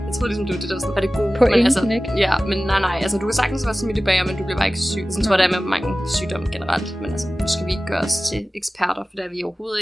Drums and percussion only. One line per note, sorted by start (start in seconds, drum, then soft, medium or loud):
0.21 kick medium
0.21 shaker soft
0.37 shaker soft
0.51 snare medium
0.51 shaker medium
0.83 shaker soft
1.14 kick medium
1.14 shaker medium
1.45 kick medium
1.45 shaker soft
1.77 snare loud
1.77 shaker medium
2.07 snare soft
2.07 shaker soft
2.39 kick loud
2.39 shaker medium
2.70 kick medium
2.70 shaker soft
2.86 shaker soft
3.01 snare loud
3.01 shaker medium
3.33 shaker soft
3.48 shaker soft
3.64 kick medium
3.64 shaker medium
3.95 kick medium
3.95 shaker soft
4.26 snare loud
4.26 shaker medium
4.58 kick loud
4.58 shaker soft
4.89 shaker medium
5.20 kick medium
5.20 shaker soft
5.51 snare loud
5.51 shaker medium
5.83 shaker soft
6.14 kick medium
6.14 shaker medium
6.45 kick medium
6.45 shaker soft
6.77 snare loud
6.77 shaker medium
7.08 shaker soft
7.24 shaker soft
7.40 kick loud
7.40 shaker medium
7.71 kick medium
7.71 shaker soft
8.02 snare loud
8.02 shaker medium
8.33 shaker soft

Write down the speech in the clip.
Jeg troede ligesom, det var det, der var sådan, var det gode. Pointen, men altså, ikke? Ja, men nej, nej, altså du sagtens være smittebærer, men du bliver bare ikke syg. Sådan tror jeg, det er med mange sygdomme generelt. Men altså, nu skal vi ikke gøre os til eksperter, for det er vi overhovedet